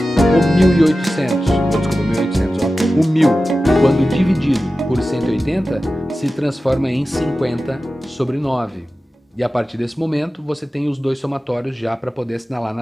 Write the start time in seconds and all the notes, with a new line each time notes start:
Already playing: B2 B3 C#4 D#4 F#4 A#4
0.01 D#5
0.17 F#1 F#3 A#3 C#4 F4 G#4 A#4 C5, kick, closed hi-hat, maracas
0.21 A#4
0.42 closed hi-hat, maracas
0.60 C#4, kick, closed hi-hat, maracas
0.86 C5, muted fingered electric bass stroke, closed hi-hat, maracas
1.04 finger snap, snare, closed hi-hat, maracas
1.28 C#4, closed hi-hat, maracas
1.46 G#1 F#3 C#4 F4 G#4, muted hollow-body jazz guitar stroke, kick, closed hi-hat, maracas
1.51 A#4 C#5
1.71 F4, closed hi-hat, maracas
1.91 closed hi-hat, maracas
2.14 C#4, closed hi-hat, maracas
2.35 F#2, muted hollow-body jazz guitar stroke, kick, closed hi-hat, maracas
2.59 F#2 C#4, snare, closed hi-hat, maracas
2.78 A#3, finger snap, snare, closed hi-hat, maracas
3.02 closed hi-hat, maracas
3.21 F#3 C#4 F4 G#4, closed hi-hat, maracas
3.25 C5, muted hollow-body jazz guitar stroke
3.45 closed hi-hat, maracas
3.50 C#4
3.64 E1 E3 B3 D#4 F#4, kick, closed hi-hat, crash
3.69 G#3 G4
3.75 G#4
3.91 closed hi-hat
4.10 B3, closed hi-hat
4.35 closed hi-hat
4.54 F#1, snare, closed hi-hat
4.79 D#4, closed hi-hat
4.95 E3 B3 D#4, kick, closed hi-hat
4.99 F#4 G#4, muted hollow-body jazz guitar stroke
5.06 A#4
5.21 B1 B3, snare, closed hi-hat
5.39 G#1, kick, closed hi-hat
5.65 C#4, closed hi-hat
5.82 E1 E3 B3 D#4 F#4, muted hollow-body jazz guitar stroke, kick, closed hi-hat
5.87 G#4
6.10 D#4, snare, closed hi-hat
6.26 snare, closed hi-hat
6.52 closed hi-hat
6.69 F#1 E4, kick, closed hi-hat
6.95 closed hi-hat
7.12 E1 E3 G#3 B3 D#4 F#4, kick, closed hi-hat
7.17 G#4
7.39 closed hi-hat
7.58 B3, closed hi-hat
7.80 E3 B3 D#4 F#4, closed hi-hat
7.85 A#4
8.02 snare, closed hi-hat
8.27 D#4, closed hi-hat
8.43 G#1 E3 B3 D#4 F#4, muted hollow-body jazz guitar stroke, kick, closed hi-hat
8.47 B4
8.69 B3, snare, closed hi-hat
8.88 C#2, closed hi-hat
9.13 C#4, closed hi-hat
9.29 B1 E3 B3 D#4 F#4, muted hollow-body jazz guitar stroke, kick, closed hi-hat
9.34 G#4
9.57 D#4, snare, closed hi-hat
9.74 B3, snare, closed hi-hat
9.99 closed hi-hat, high tom
10.17 F#1, muted hollow-body jazz guitar stroke, closed hi-hat, mid tom
10.42 C#4, closed hi-hat, floor tom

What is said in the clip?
o 1.800, ou desculpa, 1.800, ó, o 1.000, quando dividido por 180, se transforma em 50 sobre 9. E a partir desse momento, você tem os dois somatórios já para poder assinalar na